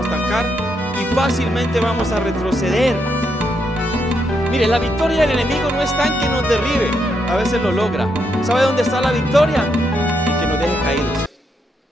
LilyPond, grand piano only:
\new Staff \with { instrumentName = "Grand piano" } { \time 4/4 \key e \minor \tempo 4 = 170 <fis fis'>8 <b b'>4 <a a'>4 <b b'>4 <fis fis'>8 | <fis fis'>4 <b b'>4 <e' e''>8 <fis fis'>8 <b b'>8 <fis fis'>8 | r8 <b b' b''>8 <fis' fis'' fis'''>8 <a a' a''>4 <fis' fis'' fis'''>8 <b b' b''>4 | <g g' g''>4 <d' d'' d'''>4 <g g' g''>8 <b b' b''>4 <fis fis' fis''>8~ |
<fis fis' fis''>8 <cis' cis'' cis'''>8 <fis' fis'' fis'''>8 <ais ais' ais''>4 <fis' fis'' fis'''>8 <cis' cis'' cis'''>4 | <fis fis' fis''>4 <b b' b''>4 <fis fis' fis''>8 <a a' a''>4 <fis fis' fis''>8~ | <fis fis' fis''>8 <d' d'' d'''>8 <fis' fis'' fis'''>8 <b b' b''>4 <fis' fis'' fis'''>8 <d' d'' d'''>4 | <gis gis' gis''>4 <d' d'' d'''>4 <gis gis' gis''>8 <b b' b''>4 <e e' e''>8 | }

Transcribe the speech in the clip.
estancar y fácilmente vamos a retroceder. Mire, la victoria del enemigo no está en que nos derribe, a veces lo logra. ¿Sabe dónde está la victoria? En que nos deje caídos.